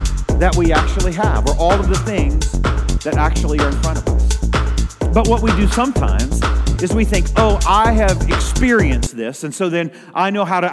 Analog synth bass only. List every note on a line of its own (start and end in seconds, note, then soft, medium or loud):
0.00 0.23 F#1 medium
0.29 0.58 F#1 medium
0.65 0.94 F#1 medium
1.00 1.08 F#1 medium
1.47 1.76 F#1 loud
1.83 1.90 C#2 medium
2.18 2.47 F#1 loud
2.54 2.83 F#1 loud
2.89 2.97 F#1 loud
3.36 3.65 A#1 loud
3.72 4.01 A#1 medium
4.07 4.36 A#1 medium
4.43 4.72 A#1 medium
4.78 4.86 A#1 medium
5.25 5.54 A#1 loud
5.61 5.68 G#1 medium
5.96 6.25 A#1 loud
6.32 6.61 A#1 loud
6.67 6.75 A#1 loud
7.14 7.43 G1 loud
7.50 7.79 G1 medium
7.85 8.14 G1 medium
8.21 8.50 G1 medium
8.56 8.64 G1 medium
9.03 9.07 G1 loud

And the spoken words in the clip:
that we actually have or all of the things that actually are in front of us. But what we do sometimes is we think, oh, I have experienced this, and so then I know how to